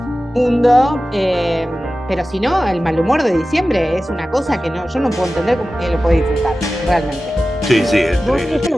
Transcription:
0.00 0.53 A#2 medium
0.00 0.34 A#3 medium
0.00 0.34 D4 medium
0.00 0.34 G4 medium
0.00 0.34 A#4 medium
0.06 0.41 A#1 medium
0.06 0.31 D4 medium
0.32 1.28 D4 medium
0.45 0.79 A#1 medium
0.45 0.86 A#3 medium
0.45 0.86 D4 medium
0.45 0.86 G4 soft
0.45 0.86 A4 medium
0.82 1.29 A#1 medium
0.94 1.26 A#3 medium
0.94 1.26 D4 medium
0.94 1.26 G4 medium
0.94 1.26 C5 medium
1.32 1.79 A#1 medium
1.32 1.64 A#3 medium
1.32 1.64 D4 medium
1.32 1.64 G4 medium
1.32 1.64 A4 medium
1.71 1.83 A#3 medium
1.71 1.83 D4 medium
1.71 1.82 G4 medium
1.71 1.83 A#4 medium
1.83 2.42 C2 medium
1.83 2.54 C3 medium
1.83 2.35 C4 medium
1.83 2.35 D#4 medium
1.83 2.35 G4 medium
1.83 2.35 C5 medium
2.45 2.69 C2 medium
2.45 2.88 C4 medium
2.45 2.88 D#4 medium
2.45 2.88 G4 medium
2.45 2.88 D5 medium
2.83 3.18 D2 medium
2.96 3.28 C4 medium
2.96 3.28 D#4 medium
2.96 3.28 G4 medium
2.96 3.28 C5 medium
3.34 3.57 D#2 medium
3.34 3.65 C4 medium
3.34 3.65 D#4 medium
3.34 3.65 G4 medium
3.34 3.65 C5 medium
3.59 3.82 C2 medium
3.71 4.03 C4 medium
3.71 4.03 D#4 medium
3.71 4.03 G4 medium
3.71 4.03 D5 medium
3.84 4.07 D2 medium
4.08 4.44 D#2 medium
4.08 4.80 D#3 medium
4.08 4.40 A#3 medium
4.08 4.40 D#4 medium
4.08 4.40 G4 medium
4.08 4.40 A#4 medium
4.08 riser medium
4.46 4.82 D#2 medium
4.46 4.89 A#3 medium
4.46 4.89 D#4 medium
4.46 4.89 G4 medium
4.46 4.89 A#4 medium
4.85 5.32 D#2 medium
4.96 5.28 A#3 medium
4.96 5.28 D#4 medium
4.96 5.28 G4 medium
4.96 5.28 A4 medium
5.10 snare soft
5.23 snare soft
5.35 5.59 D#2 medium
5.35 5.67 A#3 medium
5.35 5.67 D#4 medium
5.35 5.67 G4 medium
5.35 5.67 A#4 medium
5.48 high tom medium
5.72 6.04 A#3 medium
5.72 6.04 D#4 medium
5.72 6.04 G4 medium
5.72 6.04 A4 medium
5.72 mid tom medium
5.86 floor tom medium
5.99 floor tom medium
6.11 6.46 F1 medium
6.11 6.74 A3 medium
6.11 6.74 C4 medium
6.11 6.74 F4 medium
6.11 6.17 G#4 medium
6.11 6.54 A4 medium
6.11 kick loud
6.11 crash medium
6.11 impact medium
6.17 6.77 A4 medium
6.36 closed hi-hat medium
6.49 6.72 G1 medium
6.49 6.91 C5 loud
6.61 snare loud
6.61 closed hi-hat medium
6.86 7.22 A1 medium
6.86 7.29 A3 medium
6.86 7.29 C4 medium
6.86 7.28 F4 medium
6.86 7.29 A4 medium
6.86 7.15 D5 medium
6.86 kick medium
6.86 closed hi-hat medium
7.12 7.64 D#5 loud
7.12 closed hi-hat medium
7.37 7.60 F1 medium
7.37 7.68 A3 medium
7.37 7.68 C4 medium
7.37 7.68 F4 medium
7.37 7.69 C5 medium
7.37 kick medium
7.37 closed hi-hat medium
7.62 7.86 A1 medium
7.62 8.12 D5 loud
7.62 snare loud
7.62 closed hi-hat medium
7.74 7.87 A3 medium
7.74 7.87 C4 medium
7.74 7.86 F4 medium
7.74 7.87 G4 medium
7.87 8.11 A#1 medium
7.87 8.59 A#2 medium
7.87 8.67 A#3 medium
7.87 8.67 D4 medium
7.87 8.67 F4 medium
7.87 7.93 A4 medium
7.87 closed hi-hat medium
7.93 8.67 A#4 medium
8.12 8.48 A#1 loud
8.12 8.39 C5 medium
8.12 kick loud
8.12 closed hi-hat medium
8.38 8.67 A#4 medium
8.38 closed hi-hat medium
8.50 8.67 A#1 medium
8.62 snare loud
8.62 closed hi-hat loud

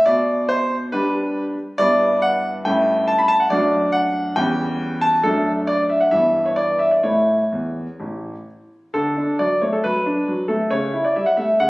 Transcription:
0.06 0.90 B2 medium
0.06 0.45 D5 medium
0.49 0.75 C5 medium
0.92 1.54 G3 soft
0.92 1.55 D4 soft
0.92 1.55 G4 soft
0.92 1.44 B4 medium
1.78 2.62 G2 medium
1.78 2.61 G3 soft
1.78 2.61 B3 soft
1.78 2.61 E4 soft
1.78 2.21 D5 loud
2.22 2.48 F#5 medium
2.65 3.48 G2 medium
2.65 3.47 A3 soft
2.65 3.47 C#4 soft
2.65 3.47 E4 soft
2.65 3.07 G5 medium
3.08 3.18 A5 medium
3.19 3.29 B5 medium
3.28 3.39 A5 medium
3.40 3.50 F#5 medium
3.50 4.34 F#2 medium
3.50 4.32 A3 soft
3.50 4.33 D4 soft
3.50 4.33 F#4 soft
3.50 3.93 D5 medium
3.92 4.36 F#5 medium
4.36 5.21 E2 medium
4.36 5.20 G3 soft
4.36 5.20 C#4 soft
4.36 5.20 G4 soft
4.36 5.01 G5 medium
5.01 5.23 A5 medium
5.23 6.09 F#2 soft
5.23 6.08 F#3 soft
5.23 6.08 A3 soft
5.23 6.09 D4 soft
5.23 5.50 A4 medium
5.67 5.81 D5 medium
5.90 6.01 E5 soft
6.00 6.12 F#5 soft
6.11 7.01 G2 soft
6.11 7.00 E3 soft
6.11 7.00 B3 soft
6.11 7.01 E4 soft
6.11 6.45 E5 medium
6.46 6.57 C#5 soft
6.56 6.80 D5 medium
6.79 6.91 E5 medium
6.91 7.04 D5 soft
7.03 7.37 A2 soft
7.03 7.42 A3 soft
7.03 7.42 E4 soft
7.03 8.46 C#5 medium
7.52 7.85 E2 soft
8.00 8.32 A1 soft
8.94 9.16 D3 soft
8.94 9.35 A4 medium
9.16 9.40 D4 soft
9.39 9.63 F#3 soft
9.39 9.59 D5 medium
9.61 9.85 A3 soft
9.61 9.73 C#5 soft
9.73 9.84 A4 soft
9.84 10.07 F#3 soft
9.84 10.49 B4 medium
10.06 10.29 D4 soft
10.28 10.51 F#3 soft
10.48 10.71 A3 soft
10.48 10.69 A4 medium
10.71 10.93 C#3 soft
10.71 11.04 C#5 medium
10.94 11.17 E4 soft
11.05 11.16 D5 soft
11.16 11.40 G3 soft
11.16 11.27 E5 soft
11.26 11.38 F#5 soft
11.37 11.61 A3 soft
11.37 11.58 E5 medium
11.60 11.69 C#3 soft
11.60 11.69 F#5 medium

